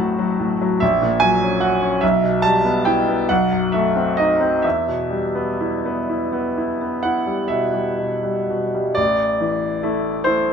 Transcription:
Already playing: A1 F#3 C4 F#4 F#5 A5 B5
0.00 A2
0.19 F#3
0.39 A2
0.61 F#3
0.80 A#1 E5
1.02 A#2
1.20 F#3 G#5
1.43 C#4
1.61 F#4 F#5
1.82 C#4
2.01 B1 E5
2.23 B2
2.42 G3 A5
2.65 B3
2.85 E4 G5
3.09 B3
3.29 B1 F#5
3.52 F#2
3.72 A3 E5
3.96 C4
4.17 D#4 D#5
4.40 C4
4.62 E2 E5
4.87 B2
5.10 G3
5.35 B3
5.60 E4
5.85 B3
6.09 E4
6.33 B3
6.57 E4
6.81 B3
7.03 E4 F#5
7.27 G3
7.48 B2 E5
7.74 G3
7.98 B2
8.23 G3
8.50 B2
8.74 G3
8.95 A1 D5
9.41 E3
9.83 A3 E4
10.24 A3 E4 C5

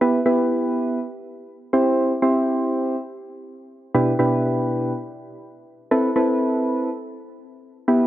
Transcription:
0.01 B3 E4 G4 B4
0.26 B3 E4 G4 B4
1.73 C4 E4 G4 C5
2.22 C4 E4 G4 C5
3.94 B2 D4 E4 G4 B4
4.19 B2 D4 E4 G4 B4
5.91 C4 E4 A4 B4
6.16 C4 E4 A4 B4
7.88 B3 E4 G4 B4

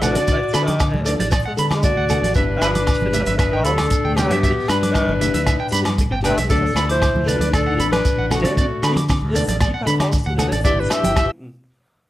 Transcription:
Already playing: A1
0.02 B3 D4 F#4 A4 D5 F#5, cross-stick, closed hi-hat, low conga, low agogo, shekere
0.15 D3 D5, closed hi-hat, high conga
0.28 D5, kick, closed hi-hat, shekere
0.53 D3 D4 A4 B5, cross-stick, closed hi-hat, low agogo, shekere
0.57 B3
0.67 D6, closed hi-hat, high conga
0.80 D6, kick, cross-stick, closed hi-hat, low agogo, shekere
0.94 D2, high conga
1.05 B3 D4 A4 D5, closed hi-hat, shekere
1.19 A1 D5, closed hi-hat, high conga
1.31 D5, kick, cross-stick, closed hi-hat, low agogo, shekere
1.45 F#5
1.57 D3 B3 D4 A4 B5, closed hi-hat, shekere
1.71 D6, cross-stick, closed hi-hat, high conga, low agogo
1.83 F#4 D5, kick, closed hi-hat, shekere
1.96 D2 F#5
2.09 B3 D4 A4 F#5, closed hi-hat, low conga, low agogo, shekere
2.22 A1 D5, closed hi-hat, high conga
2.35 G1 E3 B3 D4 G4 B4 E5, kick, closed hi-hat, shekere
2.61 G1 B3 D4 G4 B5, cross-stick, closed hi-hat, low agogo, shekere
2.75 D6, closed hi-hat, high conga
2.87 D6, kick, cross-stick, closed hi-hat, low agogo, shekere
3.00 G1, high conga
3.13 B3 D4 G4 E5, closed hi-hat, low conga, shekere
3.26 G1 E5, closed hi-hat, high conga
3.38 D4 B4 E5, kick, cross-stick, closed hi-hat, low agogo, shekere
3.53 G5
3.64 D2 D4 G4 A4 B5, closed hi-hat, shekere
3.69 B3
3.78 D6, cross-stick, closed hi-hat, high conga, low agogo
3.90 kick, closed hi-hat, shekere
4.04 D2 G5
4.16 B3 D4 G4 G5, cross-stick, closed hi-hat, low conga, low agogo, shekere
4.20 B3
4.30 G2 E5, closed hi-hat, high conga
4.43 E5, kick, closed hi-hat, shekere
4.68 G2 D4 G4 B4 B5, cross-stick, closed hi-hat, low agogo, shekere
4.72 B3
4.83 D6, closed hi-hat, high conga
4.94 D6, kick, cross-stick, closed hi-hat, low agogo, shekere
5.08 G1, high conga
5.21 B3 D4 G4 E5, closed hi-hat, low conga, shekere
5.34 D2 E5, closed hi-hat, high conga
5.46 E5, kick, cross-stick, closed hi-hat, low agogo, shekere
5.60 G5
5.72 G2 B3 D4 G4 B5, closed hi-hat, shekere
5.85 D6, cross-stick, closed hi-hat, high conga, low agogo
5.98 kick, closed hi-hat, shekere
6.11 G1 G5
6.23 B3 D4 G4 B4 G5, closed hi-hat, low conga, low agogo, shekere
6.37 B1 E5, closed hi-hat, high conga
6.49 D2 F#3 B3 D4 A4 D5, kick, closed hi-hat, shekere
6.74 D2 B3 D4 A4 B5, cross-stick, closed hi-hat, low agogo, shekere
6.89 E4 C5 D6, closed hi-hat
7.02 D6, kick, cross-stick, closed hi-hat, low agogo, shekere
7.14 D2, high conga
7.26 B3 A4 B4 D5, closed hi-hat, low conga, shekere
7.30 D4
7.39 D2 D5, closed hi-hat, high conga
7.53 D4 A4 D5, kick, cross-stick, closed hi-hat, low agogo, shekere
7.67 F#5
7.78 A1 B3 D4 A4 B5, closed hi-hat, shekere
7.92 B4 D6, cross-stick, closed hi-hat, high conga, low agogo
7.96 D4
8.05 kick, closed hi-hat, shekere
8.18 A1 F#5
8.31 B3 D4 F#4 A4 F#5, cross-stick, closed hi-hat, low conga, low agogo, shekere
8.35 A3
8.44 D3 D5, closed hi-hat, high conga
8.57 D5, kick, closed hi-hat, shekere
8.82 D3 B3 D4 A4 B5, cross-stick, closed hi-hat, low agogo, shekere
8.96 D6, closed hi-hat, high conga
9.09 D6, kick, cross-stick, closed hi-hat, low agogo, shekere
9.22 D2
9.34 B3 D4 A4 D5, closed hi-hat, low conga, shekere
9.48 A1 D5, closed hi-hat, high conga
9.61 D5, kick, cross-stick, closed hi-hat, low agogo, shekere
9.74 F#5
9.86 D3 B3 D4 A4 B5, closed hi-hat, shekere
10.00 D6, cross-stick, closed hi-hat, high conga, low agogo
10.12 kick, closed hi-hat, shekere
10.26 D2 F#5
10.38 B3 D4 A4 F#5, closed hi-hat, low conga, low agogo, shekere
10.52 A1 D5, closed hi-hat, high conga
10.63 G1 E3 B3 D4 E4 G4 B4 D5 E5, kick, closed hi-hat, shekere
10.80 D4 B4
10.90 B3 D4 G4 E5, muted clean electric guitar stroke, cross-stick, closed hi-hat, low agogo, shekere
11.04 G1 G5, closed hi-hat, high conga
11.16 E5, kick, cross-stick, closed hi-hat, low agogo, shekere

